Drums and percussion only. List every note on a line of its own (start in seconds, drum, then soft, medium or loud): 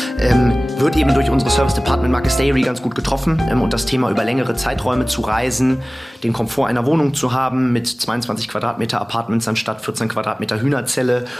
0.31 kick medium
0.31 closed hi-hat medium
0.69 closed hi-hat medium
1.09 cross-stick loud
1.09 closed hi-hat medium
1.47 closed hi-hat medium
1.69 kick medium
1.69 closed hi-hat soft
1.85 closed hi-hat medium
2.24 kick medium
2.24 closed hi-hat medium
2.62 cross-stick loud
2.62 closed hi-hat medium
2.99 closed hi-hat medium
3.39 kick medium
3.39 closed hi-hat medium
3.76 closed hi-hat medium
4.17 cross-stick loud
4.17 closed hi-hat medium
4.54 closed hi-hat medium
4.76 kick medium
4.92 closed hi-hat medium
5.32 kick medium
5.32 closed hi-hat medium
5.54 closed hi-hat soft
5.70 cross-stick loud
5.70 closed hi-hat medium
6.06 closed hi-hat medium
6.46 kick medium
6.46 closed hi-hat medium
6.84 closed hi-hat medium
7.08 closed hi-hat soft
7.25 cross-stick medium
7.25 closed hi-hat medium
7.62 closed hi-hat soft
7.84 kick medium
8.00 closed hi-hat medium
8.40 kick medium
8.40 closed hi-hat soft
8.78 cross-stick medium
8.78 closed hi-hat medium
9.15 closed hi-hat medium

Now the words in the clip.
ähm, wird eben durch unsere Service Department Marke Stayery ganz gut getroffen. Ähm, und das Thema über längere Zeiträume zu reisen, den Komfort einer Wohnung zu haben mit 22 Quadratmeter Apartments anstatt 14 Quadratmeter Hühnerzelle